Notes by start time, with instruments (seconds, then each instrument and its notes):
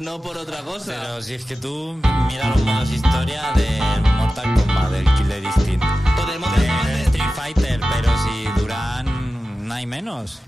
0.03 closed hi-hat
0.53 closed hi-hat
1.04 closed hi-hat
1.54 closed hi-hat
2.04 fingered electric bass A#1, clean electric guitar C4 D4 A4, kick, closed hi-hat
2.29 muted clean electric guitar stroke, open hi-hat
2.41 fingered electric bass A#2, clean electric guitar C4 D4 A4, closed hi-hat
2.54 fingered electric bass A2, muted clean electric guitar stroke, kick, snare, closed hi-hat
2.67 clean electric guitar C4 D4 A4
2.78 fingered electric bass D2, muted clean electric guitar stroke, open hi-hat
2.91 muted clean electric guitar stroke, closed hi-hat
3.04 fingered electric bass E2, clean electric guitar C4 D4 A4, kick, closed hi-hat
3.18 muted clean electric guitar stroke
3.30 muted clean electric guitar stroke, open hi-hat
3.43 clean electric guitar C4 D4 A4, closed hi-hat
3.55 kick, snare, closed hi-hat
3.68 fingered electric bass D2, muted clean electric guitar stroke
3.80 fingered electric bass G#1, clean electric guitar C4 D4 A4, open hi-hat
3.94 fingered electric bass A1, muted clean electric guitar stroke, closed hi-hat
4.04 fingered electric bass A#1, clean electric guitar C4 D4 A4, kick, closed hi-hat
4.30 muted clean electric guitar stroke, open hi-hat
4.44 fingered electric bass A#2, clean electric guitar C4 D4 A4, closed hi-hat
4.55 fingered electric bass A#1, muted clean electric guitar stroke, kick, snare, closed hi-hat
4.69 clean electric guitar C4 D4 A4
4.81 fingered electric bass C2, muted clean electric guitar stroke, open hi-hat
4.94 muted clean electric guitar stroke, closed hi-hat
5.06 fingered electric bass C2, clean electric guitar C4 D4 A4, kick, closed hi-hat
5.20 muted clean electric guitar stroke
5.31 muted clean electric guitar stroke, open hi-hat
5.44 clean electric guitar C4 D4 A4, closed hi-hat
5.56 fingered electric bass A#1, kick, snare, closed hi-hat
5.70 muted clean electric guitar stroke
5.81 fingered electric bass G1, clean electric guitar B3 F#4 A4, open hi-hat
5.94 muted clean electric guitar stroke, closed hi-hat
6.05 clean electric guitar B3 F#4 A4, kick, closed hi-hat
6.31 muted clean electric guitar stroke, open hi-hat
6.44 fingered electric bass G2, clean electric guitar B3 F#4 A4, closed hi-hat
6.56 fingered electric bass E2, muted clean electric guitar stroke, kick, snare, closed hi-hat
6.69 clean electric guitar B3 F#4 A4
6.81 fingered electric bass D2, muted clean electric guitar stroke, open hi-hat
6.95 muted clean electric guitar stroke, closed hi-hat
7.06 fingered electric bass F#1, muted clean electric guitar stroke, kick, closed hi-hat
7.20 clean electric guitar B3 F#4 A4
7.31 muted clean electric guitar stroke, open hi-hat
7.44 muted clean electric guitar stroke, closed hi-hat
7.55 kick, snare, closed hi-hat
7.70 fingered electric bass G1, muted clean electric guitar stroke
7.81 fingered electric bass F1, clean electric guitar B3 F#4 A4, open hi-hat
7.94 fingered electric bass F#1, muted clean electric guitar stroke, closed hi-hat
8.06 fingered electric bass G1, clean electric guitar B3 F#4 A4, kick, closed hi-hat
8.31 muted clean electric guitar stroke, open hi-hat
8.44 fingered electric bass G2, clean electric guitar B3 F#4 A4, closed hi-hat
8.56 fingered electric bass G2, muted clean electric guitar stroke, kick, snare, closed hi-hat
8.70 clean electric guitar B3 F#4 A4
8.81 fingered electric bass G1, muted clean electric guitar stroke, open hi-hat
8.94 muted clean electric guitar stroke, closed hi-hat
9.06 fingered electric bass A1, clean electric guitar B3 F#4 A4, kick, closed hi-hat
9.19 muted clean electric guitar stroke
9.31 muted clean electric guitar stroke, open hi-hat
9.44 clean electric guitar B3 F#4 A4, closed hi-hat
9.56 kick, snare
9.69 fingered electric bass E1, muted clean electric guitar stroke, high tom
9.80 fingered electric bass F1, clean electric guitar B3 F#4 A4, mid tom
9.93 fingered electric bass F#1, floor tom